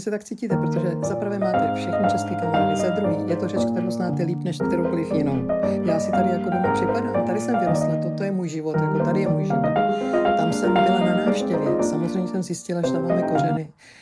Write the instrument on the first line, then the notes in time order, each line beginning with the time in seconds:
grand piano
0.50 D#3 A#3 A#4
0.76 C5
1.02 A#2 D5
1.41 D#5
1.54 G#2 C4 F5
1.93 D#5
2.04 G#2 D4 F5
2.42 A#4
2.54 G2 D#4 F5
2.79 D#5
3.04 G#2 D#4 D5
3.30 C5
3.56 A#2 A#3 D5
4.08 D3
4.60 F2 G#3 A#4
4.85 C5
5.10 F2 G#3 D5
5.49 D#5
5.63 G2 A#3 D5
5.88 D#5
6.13 G2 A#3 F5
6.52 G5
6.64 G#2 C4 A#4
6.89 C5
7.14 A#2 A#3 D5
7.54 F5
7.67 D#3 A#3 D#4 D#5
7.74 D5
7.81 D#5
8.74 D#3 A#4
8.88 G3
9.00 A#3 C5
9.13 D#4
9.26 D#3 D5
9.38 G3
9.50 A#3 F5
9.63 D#4 D#5
9.76 G#3 F5
9.88 G#3
10.01 C4
10.13 F4 D#5
10.25 G#3 F5
10.38 A#3
10.51 D4
10.64 F4 A#4
10.76 G3 F5
10.89 A#3
11.01 D#4 D#5
11.15 G4
11.26 G#3 D5
11.40 C4
11.53 D#4 C5
11.66 F4 D#5
11.79 A#3 D4 F4 D5
12.83 C3 C5
12.97 C4
13.10 A3 D#5
13.22 D#4 G5
13.35 D3 F5
13.48 A#3